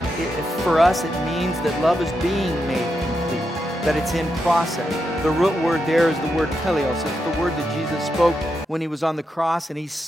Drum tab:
CC |x---------------|----------------|x---------------|----------------|
HH |-xxxx-xxx-xxxxx-|x-xxxxxxxxxxxxxx|-xxxx-xxx-xxxxx-|x-xxxxxxxxxxxxxx|
SD |----o-----o-o---|----o-------o---|----o-----o-o---|----o-----o-o---|
BD |o-----o--------o|o-----o-------o-|o-----o--------o|o-----o-------o-|